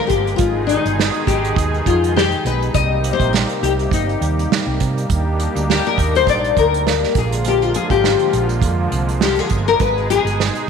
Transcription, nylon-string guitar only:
0, 0, Header, 1, 2, 480
1, 0, Start_track
1, 0, Key_signature, -3, "major"
1, 0, Tempo, 588466
1, 318, Time_signature, 4, 2, 24, 8
1, 8725, End_track
2, 0, Start_track
2, 0, Title_t, "Nylon-string guitar"
2, 0, Program_c, 0, 24
2, 57, Note_on_c, 0, 67, 96
2, 295, Note_on_c, 0, 65, 84
2, 315, Note_off_c, 0, 67, 0
2, 529, Note_off_c, 0, 65, 0
2, 544, Note_on_c, 0, 63, 91
2, 998, Note_off_c, 0, 63, 0
2, 1035, Note_on_c, 0, 67, 76
2, 1260, Note_off_c, 0, 67, 0
2, 1525, Note_on_c, 0, 65, 75
2, 1765, Note_on_c, 0, 67, 84
2, 1768, Note_off_c, 0, 65, 0
2, 1985, Note_off_c, 0, 67, 0
2, 2010, Note_on_c, 0, 71, 96
2, 2233, Note_off_c, 0, 71, 0
2, 2237, Note_on_c, 0, 75, 94
2, 2535, Note_off_c, 0, 75, 0
2, 2553, Note_on_c, 0, 72, 96
2, 2714, Note_off_c, 0, 72, 0
2, 2714, Note_on_c, 0, 70, 86
2, 2960, Note_on_c, 0, 67, 85
2, 2963, Note_off_c, 0, 70, 0
2, 3025, Note_off_c, 0, 67, 0
2, 3209, Note_on_c, 0, 63, 78
2, 3891, Note_off_c, 0, 63, 0
2, 4648, Note_on_c, 0, 67, 83
2, 4779, Note_off_c, 0, 67, 0
2, 4786, Note_on_c, 0, 70, 101
2, 5002, Note_off_c, 0, 70, 0
2, 5026, Note_on_c, 0, 72, 96
2, 5129, Note_off_c, 0, 72, 0
2, 5133, Note_on_c, 0, 74, 100
2, 5367, Note_off_c, 0, 74, 0
2, 5371, Note_on_c, 0, 70, 86
2, 5854, Note_off_c, 0, 70, 0
2, 5857, Note_on_c, 0, 68, 90
2, 6072, Note_off_c, 0, 68, 0
2, 6098, Note_on_c, 0, 67, 85
2, 6219, Note_off_c, 0, 67, 0
2, 6219, Note_on_c, 0, 65, 85
2, 6323, Note_off_c, 0, 65, 0
2, 6326, Note_on_c, 0, 68, 73
2, 6446, Note_off_c, 0, 68, 0
2, 6449, Note_on_c, 0, 67, 85
2, 6897, Note_off_c, 0, 67, 0
2, 7525, Note_on_c, 0, 67, 82
2, 7658, Note_off_c, 0, 67, 0
2, 7658, Note_on_c, 0, 68, 90
2, 7892, Note_off_c, 0, 68, 0
2, 7895, Note_on_c, 0, 70, 100
2, 7995, Note_off_c, 0, 70, 0
2, 7998, Note_on_c, 0, 71, 115
2, 8236, Note_off_c, 0, 71, 0
2, 8240, Note_on_c, 0, 68, 99
2, 8686, Note_off_c, 0, 68, 0
2, 8725, End_track
0, 0, End_of_file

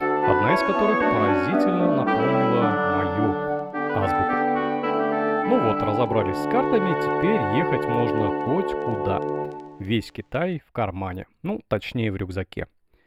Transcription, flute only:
0, 0, Header, 1, 2, 480
1, 0, Start_track
1, 0, Key_signature, 2, "major"
1, 0, Tempo, 523560
1, 447, Time_signature, 2, 2, 24, 8
1, 1887, Tempo, 553506
1, 4287, Tempo, 598205
1, 4767, Tempo, 660066
1, 8510, End_track
2, 0, Start_track
2, 0, Title_t, "Flute"
2, 0, Program_c, 0, 73
2, 192, Note_on_c, 0, 81, 57
2, 247, Note_off_c, 0, 81, 0
2, 447, Note_on_c, 0, 81, 66
2, 502, Note_off_c, 0, 81, 0
2, 680, Note_on_c, 0, 81, 62
2, 735, Note_off_c, 0, 81, 0
2, 932, Note_on_c, 0, 81, 65
2, 987, Note_off_c, 0, 81, 0
2, 1161, Note_on_c, 0, 81, 69
2, 1216, Note_off_c, 0, 81, 0
2, 1396, Note_on_c, 0, 76, 77
2, 1451, Note_off_c, 0, 76, 0
2, 1643, Note_on_c, 0, 76, 69
2, 1698, Note_off_c, 0, 76, 0
2, 1887, Note_on_c, 0, 79, 69
2, 1941, Note_off_c, 0, 79, 0
2, 2125, Note_on_c, 0, 79, 63
2, 2180, Note_off_c, 0, 79, 0
2, 2375, Note_on_c, 0, 78, 58
2, 2430, Note_off_c, 0, 78, 0
2, 2619, Note_on_c, 0, 78, 58
2, 2673, Note_off_c, 0, 78, 0
2, 2870, Note_on_c, 0, 78, 56
2, 2923, Note_off_c, 0, 78, 0
2, 3106, Note_on_c, 0, 78, 55
2, 3159, Note_off_c, 0, 78, 0
2, 3351, Note_on_c, 0, 79, 43
2, 3576, Note_off_c, 0, 79, 0
2, 3582, Note_on_c, 0, 79, 43
2, 3808, Note_off_c, 0, 79, 0
2, 3817, Note_on_c, 0, 79, 43
2, 4045, Note_off_c, 0, 79, 0
2, 4053, Note_on_c, 0, 79, 42
2, 4281, Note_off_c, 0, 79, 0
2, 4286, Note_on_c, 0, 79, 45
2, 4512, Note_off_c, 0, 79, 0
2, 4517, Note_on_c, 0, 79, 41
2, 4761, Note_off_c, 0, 79, 0
2, 4767, Note_on_c, 0, 79, 41
2, 5000, Note_off_c, 0, 79, 0
2, 5004, Note_on_c, 0, 79, 32
2, 5237, Note_off_c, 0, 79, 0
2, 5241, Note_on_c, 0, 81, 35
2, 7681, Note_off_c, 0, 81, 0
2, 8510, End_track
0, 0, End_of_file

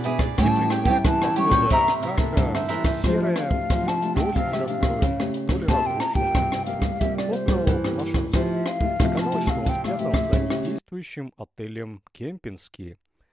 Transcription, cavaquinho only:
0, 0, Header, 1, 2, 480
1, 0, Start_track
1, 0, Tempo, 662252
1, 284, Time_signature, 4, 2, 24, 8
1, 7817, End_track
2, 0, Start_track
2, 0, Title_t, "Cavaquinho"
2, 0, Program_c, 0, 24
2, 34, Note_on_c, 0, 64, 71
2, 39, Note_on_c, 0, 68, 83
2, 42, Note_on_c, 0, 71, 78
2, 44, Note_on_c, 0, 74, 86
2, 136, Note_off_c, 0, 74, 0
2, 143, Note_off_c, 0, 71, 0
2, 145, Note_on_c, 0, 74, 53
2, 148, Note_off_c, 0, 68, 0
2, 149, Note_off_c, 0, 64, 0
2, 152, Note_on_c, 0, 71, 46
2, 157, Note_on_c, 0, 68, 42
2, 265, Note_off_c, 0, 74, 0
2, 268, Note_off_c, 0, 71, 0
2, 271, Note_off_c, 0, 68, 0
2, 275, Note_on_c, 0, 67, 74
2, 280, Note_on_c, 0, 69, 79
2, 284, Note_on_c, 0, 73, 79
2, 288, Note_on_c, 0, 79, 86
2, 504, Note_off_c, 0, 67, 0
2, 506, Note_off_c, 0, 69, 0
2, 509, Note_off_c, 0, 73, 0
2, 512, Note_on_c, 0, 67, 48
2, 515, Note_on_c, 0, 69, 52
2, 516, Note_off_c, 0, 79, 0
2, 518, Note_on_c, 0, 73, 60
2, 524, Note_on_c, 0, 79, 55
2, 615, Note_off_c, 0, 67, 0
2, 616, Note_off_c, 0, 69, 0
2, 618, Note_off_c, 0, 73, 0
2, 623, Note_off_c, 0, 79, 0
2, 624, Note_on_c, 0, 67, 77
2, 625, Note_on_c, 0, 69, 79
2, 627, Note_on_c, 0, 73, 81
2, 632, Note_on_c, 0, 79, 87
2, 699, Note_off_c, 0, 67, 0
2, 700, Note_off_c, 0, 69, 0
2, 701, Note_off_c, 0, 73, 0
2, 703, Note_off_c, 0, 79, 0
2, 888, Note_on_c, 0, 79, 47
2, 895, Note_on_c, 0, 73, 45
2, 900, Note_on_c, 0, 69, 44
2, 979, Note_off_c, 0, 69, 0
2, 985, Note_off_c, 0, 73, 0
2, 986, Note_on_c, 0, 67, 76
2, 988, Note_on_c, 0, 69, 72
2, 989, Note_off_c, 0, 79, 0
2, 994, Note_on_c, 0, 73, 82
2, 998, Note_on_c, 0, 79, 73
2, 1095, Note_off_c, 0, 79, 0
2, 1102, Note_off_c, 0, 73, 0
2, 1104, Note_on_c, 0, 79, 53
2, 1105, Note_off_c, 0, 67, 0
2, 1106, Note_off_c, 0, 69, 0
2, 1111, Note_on_c, 0, 73, 50
2, 1114, Note_on_c, 0, 69, 46
2, 1224, Note_off_c, 0, 79, 0
2, 1227, Note_off_c, 0, 73, 0
2, 1229, Note_off_c, 0, 69, 0
2, 1241, Note_on_c, 0, 64, 77
2, 1246, Note_on_c, 0, 70, 86
2, 1252, Note_on_c, 0, 72, 81
2, 1254, Note_on_c, 0, 76, 86
2, 1462, Note_off_c, 0, 64, 0
2, 1465, Note_off_c, 0, 70, 0
2, 1468, Note_off_c, 0, 72, 0
2, 1471, Note_on_c, 0, 64, 54
2, 1473, Note_off_c, 0, 76, 0
2, 1473, Note_on_c, 0, 70, 63
2, 1477, Note_on_c, 0, 72, 53
2, 1482, Note_on_c, 0, 76, 57
2, 1827, Note_off_c, 0, 64, 0
2, 1828, Note_off_c, 0, 70, 0
2, 1830, Note_off_c, 0, 72, 0
2, 1833, Note_off_c, 0, 76, 0
2, 1846, Note_on_c, 0, 76, 45
2, 1851, Note_on_c, 0, 72, 41
2, 1858, Note_on_c, 0, 70, 37
2, 1942, Note_off_c, 0, 70, 0
2, 1946, Note_on_c, 0, 64, 75
2, 1948, Note_off_c, 0, 72, 0
2, 1949, Note_off_c, 0, 76, 0
2, 1950, Note_on_c, 0, 70, 87
2, 1956, Note_on_c, 0, 72, 84
2, 1958, Note_on_c, 0, 76, 94
2, 2054, Note_off_c, 0, 76, 0
2, 2060, Note_off_c, 0, 72, 0
2, 2063, Note_on_c, 0, 76, 48
2, 2065, Note_off_c, 0, 64, 0
2, 2065, Note_off_c, 0, 70, 0
2, 2069, Note_on_c, 0, 72, 49
2, 2074, Note_on_c, 0, 70, 39
2, 2183, Note_off_c, 0, 76, 0
2, 2186, Note_off_c, 0, 72, 0
2, 2189, Note_off_c, 0, 70, 0
2, 7817, End_track
0, 0, End_of_file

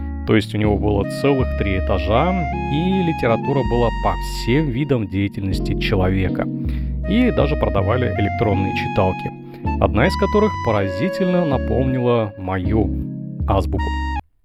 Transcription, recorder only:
0, 0, Header, 1, 2, 480
1, 0, Start_track
1, 0, Key_signature, -5, "major"
1, 0, Tempo, 750000
1, 412, Time_signature, 4, 2, 24, 8
1, 9085, End_track
2, 0, Start_track
2, 0, Title_t, "Recorder"
2, 0, Program_c, 0, 74
2, 0, Note_on_c, 0, 61, 82
2, 176, Note_off_c, 0, 61, 0
2, 660, Note_on_c, 0, 75, 97
2, 1379, Note_on_c, 0, 77, 91
2, 1388, Note_off_c, 0, 75, 0
2, 1619, Note_on_c, 0, 80, 105
2, 1629, Note_off_c, 0, 77, 0
2, 1855, Note_off_c, 0, 80, 0
2, 1859, Note_on_c, 0, 80, 100
2, 2079, Note_off_c, 0, 80, 0
2, 2097, Note_on_c, 0, 80, 93
2, 2176, Note_off_c, 0, 80, 0
2, 2190, Note_on_c, 0, 81, 75
2, 2238, Note_on_c, 0, 82, 112
2, 2247, Note_off_c, 0, 81, 0
2, 2954, Note_off_c, 0, 82, 0
2, 4501, Note_on_c, 0, 75, 87
2, 4951, Note_off_c, 0, 75, 0
2, 4984, Note_on_c, 0, 75, 98
2, 5221, Note_on_c, 0, 77, 99
2, 5230, Note_off_c, 0, 75, 0
2, 5463, Note_on_c, 0, 80, 107
2, 5473, Note_off_c, 0, 77, 0
2, 5938, Note_off_c, 0, 80, 0
2, 6183, Note_on_c, 0, 81, 95
2, 6236, Note_off_c, 0, 81, 0
2, 6421, Note_on_c, 0, 83, 109
2, 6899, Note_on_c, 0, 73, 125
2, 6909, Note_off_c, 0, 83, 0
2, 7856, Note_off_c, 0, 73, 0
2, 8822, Note_on_c, 0, 82, 113
2, 9061, Note_on_c, 0, 80, 116
2, 9071, Note_off_c, 0, 82, 0
2, 9085, Note_off_c, 0, 80, 0
2, 9085, End_track
0, 0, End_of_file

